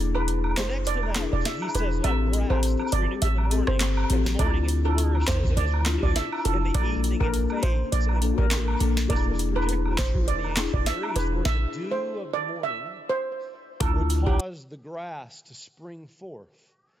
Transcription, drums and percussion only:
0.15 high woodblock medium
0.28 closed hi-hat medium
0.44 high woodblock medium
0.57 snare loud
0.57 clap medium
0.57 closed hi-hat medium
0.57 cabasa medium
0.87 closed hi-hat medium
1.03 high woodblock medium
1.16 snare loud
1.16 clap medium
1.16 closed hi-hat medium
1.16 cabasa medium
1.45 snare medium
1.45 closed hi-hat medium
1.62 high woodblock medium
1.75 closed hi-hat medium
1.75 cabasa medium
2.04 closed hi-hat medium
2.04 high woodblock medium
2.33 closed hi-hat medium
2.33 cabasa medium
2.50 high woodblock medium
2.63 closed hi-hat medium
2.79 high woodblock medium
2.92 closed hi-hat medium
2.92 cabasa medium
3.22 closed hi-hat medium
3.38 high woodblock medium
3.51 closed hi-hat medium
3.51 cabasa medium
3.67 cross-stick loud
3.80 snare loud
3.80 clap medium
3.80 closed hi-hat medium
3.97 high woodblock medium
4.10 closed hi-hat medium
4.10 cabasa medium
4.26 snare medium
4.39 kick loud
4.39 closed hi-hat medium
4.39 high woodblock medium
4.68 closed hi-hat medium
4.68 cabasa medium
4.85 high woodblock medium
4.98 closed hi-hat medium
5.15 high woodblock medium
5.27 kick medium
5.27 snare loud
5.27 clap medium
5.27 closed hi-hat medium
5.27 cabasa medium
5.44 kick loud
5.57 closed hi-hat medium
5.74 high woodblock medium
5.86 snare loud
5.86 clap medium
5.86 closed hi-hat medium
5.86 cabasa medium
6.03 kick medium
6.16 snare medium
6.16 closed hi-hat medium
6.32 high woodblock medium
6.45 closed hi-hat medium
6.45 cabasa medium
6.74 kick loud
6.74 closed hi-hat medium
6.74 high woodblock medium
7.04 closed hi-hat medium
7.04 cabasa medium
7.21 kick medium
7.21 high woodblock medium
7.34 closed hi-hat medium
7.50 high woodblock medium
7.63 kick medium
7.63 closed hi-hat medium
7.63 cabasa medium
7.92 closed hi-hat medium
8.09 high woodblock medium
8.22 closed hi-hat medium
8.22 cabasa medium
8.38 kick medium
8.51 snare loud
8.51 clap medium
8.51 closed hi-hat medium
8.68 high woodblock medium
8.80 closed hi-hat medium
8.80 cabasa medium
8.97 snare medium
9.10 kick loud
9.10 closed hi-hat medium
9.10 high woodblock medium
9.39 closed hi-hat medium
9.39 cabasa medium
9.56 high woodblock medium
9.69 closed hi-hat medium
9.86 high woodblock medium
9.98 kick loud
9.98 snare loud
9.98 clap medium
9.98 closed hi-hat medium
9.98 cabasa medium
10.15 kick loud
10.28 closed hi-hat medium
10.44 high woodblock medium
10.57 snare loud
10.57 clap medium
10.57 closed hi-hat medium
10.57 cabasa medium
10.73 kick medium
10.86 snare medium
10.86 closed hi-hat medium
11.03 high woodblock medium
11.16 closed hi-hat medium
11.16 cabasa medium
11.45 kick loud
11.45 snare medium
13.81 kick loud
13.81 closed hi-hat medium
13.81 high woodblock medium
14.10 closed hi-hat medium
14.10 cabasa medium
14.27 kick medium
14.27 high woodblock medium

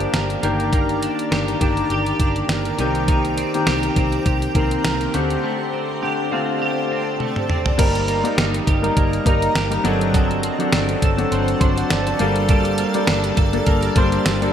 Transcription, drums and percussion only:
0.00 closed hi-hat medium
0.14 snare loud
0.14 closed hi-hat medium
0.30 closed hi-hat soft
0.43 closed hi-hat medium
0.60 closed hi-hat soft
0.73 kick loud
0.73 closed hi-hat medium
0.89 closed hi-hat soft
1.02 closed hi-hat medium
1.19 closed hi-hat medium
1.32 snare medium
1.32 closed hi-hat medium
1.48 closed hi-hat soft
1.61 kick medium
1.61 closed hi-hat medium
1.77 closed hi-hat soft
1.90 closed hi-hat medium
2.06 closed hi-hat soft
2.20 kick medium
2.20 closed hi-hat medium
2.36 closed hi-hat soft
2.49 snare loud
2.49 closed hi-hat medium
2.65 closed hi-hat medium
2.79 closed hi-hat medium
2.95 closed hi-hat soft
3.08 kick loud
3.08 closed hi-hat medium
3.25 closed hi-hat soft
3.38 closed hi-hat medium
3.54 closed hi-hat medium
3.67 snare medium
3.67 closed hi-hat medium
3.83 closed hi-hat medium
3.96 kick medium
3.96 closed hi-hat medium
4.12 closed hi-hat soft
4.26 kick medium
4.26 closed hi-hat medium
4.42 closed hi-hat soft
4.55 kick medium
4.55 closed hi-hat medium
4.71 closed hi-hat soft
4.84 snare loud
4.84 closed hi-hat medium
5.01 closed hi-hat medium
5.14 closed hi-hat medium
5.30 closed hi-hat soft
7.20 high tom medium
7.36 mid tom medium
7.50 mid tom medium
7.66 floor tom medium
7.79 kick loud
7.79 closed hi-hat medium
7.79 crash medium
7.95 closed hi-hat soft
8.08 closed hi-hat medium
8.25 closed hi-hat medium
8.38 snare loud
8.38 closed hi-hat medium
8.54 closed hi-hat medium
8.67 kick medium
8.67 closed hi-hat medium
8.84 closed hi-hat soft
8.97 kick medium
8.97 closed hi-hat medium
9.13 closed hi-hat soft
9.26 kick medium
9.26 closed hi-hat medium
9.42 closed hi-hat medium
9.55 snare loud
9.55 closed hi-hat medium
9.72 closed hi-hat medium
9.85 closed hi-hat medium
10.01 closed hi-hat soft
10.14 kick loud
10.14 closed hi-hat medium
10.31 closed hi-hat soft
10.43 closed hi-hat medium
10.60 closed hi-hat medium
10.72 snare loud
10.72 closed hi-hat medium
10.89 closed hi-hat medium
11.02 kick medium
11.02 closed hi-hat medium
11.18 closed hi-hat soft
11.32 closed hi-hat medium
11.48 closed hi-hat soft
11.61 kick medium
11.61 closed hi-hat medium
11.78 closed hi-hat medium
11.90 snare loud
11.90 closed hi-hat medium
12.07 closed hi-hat medium
12.19 closed hi-hat medium
12.36 closed hi-hat soft
12.49 kick loud
12.49 closed hi-hat medium
12.65 closed hi-hat medium
12.78 closed hi-hat medium
12.94 closed hi-hat medium
13.07 snare loud
13.07 closed hi-hat medium
13.24 closed hi-hat medium
13.37 kick medium
13.37 closed hi-hat medium
13.53 closed hi-hat soft
13.66 kick medium
13.66 closed hi-hat medium
13.83 closed hi-hat soft
13.96 kick medium
13.96 closed hi-hat medium
14.12 closed hi-hat medium
14.26 snare loud
14.26 closed hi-hat medium
14.42 closed hi-hat medium

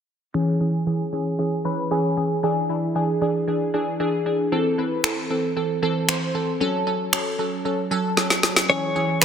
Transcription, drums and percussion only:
5.04 finger snap loud
6.09 finger snap loud
7.13 finger snap loud
8.17 snare medium
8.30 snare medium
8.43 snare medium
8.56 snare medium
9.22 finger snap loud

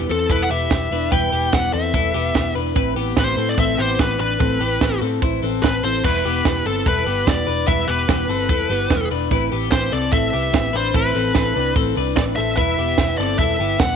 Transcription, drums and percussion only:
0.10 open hi-hat medium
0.30 kick medium
0.30 closed hi-hat medium
0.50 open hi-hat medium
0.70 kick loud
0.70 snare loud
0.70 closed hi-hat medium
0.91 open hi-hat medium
1.12 kick loud
1.12 closed hi-hat medium
1.33 open hi-hat medium
1.53 kick loud
1.53 snare loud
1.53 closed hi-hat medium
1.74 open hi-hat medium
1.94 kick loud
1.94 closed hi-hat medium
2.14 open hi-hat medium
2.34 kick loud
2.34 snare loud
2.34 closed hi-hat medium
2.55 open hi-hat medium
2.76 kick loud
2.76 closed hi-hat medium
2.97 open hi-hat medium
3.17 kick loud
3.17 snare loud
3.17 closed hi-hat medium
3.38 open hi-hat medium
3.58 kick loud
3.58 closed hi-hat medium
3.78 open hi-hat medium
3.99 kick loud
3.99 snare loud
3.99 closed hi-hat medium
4.20 open hi-hat medium
4.40 kick loud
4.40 closed hi-hat medium
4.61 open hi-hat medium
4.81 kick loud
4.81 snare loud
4.81 closed hi-hat medium
5.03 open hi-hat medium
5.22 kick loud
5.22 closed hi-hat medium
5.43 open hi-hat medium
5.64 kick medium
5.64 snare loud
5.64 closed hi-hat medium
5.84 open hi-hat medium
6.04 kick loud
6.04 crash medium
6.25 open hi-hat medium
6.45 kick loud
6.45 snare loud
6.45 closed hi-hat medium
6.66 open hi-hat medium
6.86 kick loud
6.86 closed hi-hat medium
7.06 open hi-hat medium
7.27 kick loud
7.27 snare loud
7.27 closed hi-hat medium
7.48 open hi-hat medium
7.68 kick loud
7.68 closed hi-hat medium
7.89 open hi-hat medium
8.09 kick loud
8.09 snare loud
8.09 closed hi-hat medium
8.30 open hi-hat medium
8.49 kick loud
8.49 closed hi-hat medium
8.69 open hi-hat medium
8.90 kick loud
8.90 snare loud
8.90 closed hi-hat medium
9.11 open hi-hat medium
9.31 kick loud
9.31 closed hi-hat medium
9.52 open hi-hat medium
9.72 kick loud
9.72 snare loud
9.72 closed hi-hat medium
9.93 open hi-hat medium
10.13 kick loud
10.13 closed hi-hat medium
10.33 open hi-hat medium
10.53 kick loud
10.53 snare loud
10.53 closed hi-hat medium
10.74 open hi-hat medium
10.94 kick loud
10.94 closed hi-hat medium
11.15 open hi-hat medium
11.35 kick loud
11.35 snare medium
11.35 closed hi-hat medium
11.57 open hi-hat medium
11.76 kick loud
11.76 closed hi-hat medium
11.96 open hi-hat medium
12.16 kick loud
12.16 snare loud
12.16 closed hi-hat medium
12.37 open hi-hat medium
12.57 kick medium
12.57 closed hi-hat medium
12.78 open hi-hat medium
12.98 kick loud
12.98 snare loud
12.98 closed hi-hat medium
13.19 open hi-hat medium
13.39 kick medium
13.39 closed hi-hat medium
13.58 open hi-hat medium
13.79 kick loud
13.79 snare loud
13.79 closed hi-hat medium

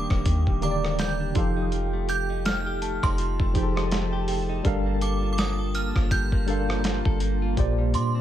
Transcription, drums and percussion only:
0.10 kick loud
0.10 cross-stick medium
0.26 kick loud
0.26 closed hi-hat medium
0.47 kick medium
0.62 closed hi-hat medium
0.85 cross-stick medium
0.99 snare loud
0.99 closed hi-hat medium
1.35 kick loud
1.35 closed hi-hat medium
1.72 closed hi-hat medium
2.09 closed hi-hat medium
2.45 snare loud
2.45 closed hi-hat medium
2.82 closed hi-hat medium
3.03 kick loud
3.03 cross-stick medium
3.18 closed hi-hat medium
3.40 kick medium
3.55 kick medium
3.55 closed hi-hat medium
3.77 cross-stick loud
3.91 snare loud
3.91 closed hi-hat medium
4.28 open hi-hat medium
4.65 kick loud
4.65 closed hi-hat medium
5.01 closed hi-hat medium
5.38 snare loud
5.38 closed hi-hat medium
5.75 closed hi-hat medium
5.96 kick loud
5.96 cross-stick medium
6.11 kick medium
6.11 closed hi-hat medium
6.32 kick medium
6.48 closed hi-hat medium
6.70 cross-stick loud
6.84 snare loud
6.84 closed hi-hat medium
7.05 kick loud
7.20 closed hi-hat medium
7.57 kick loud
7.57 closed hi-hat medium
7.94 closed hi-hat medium

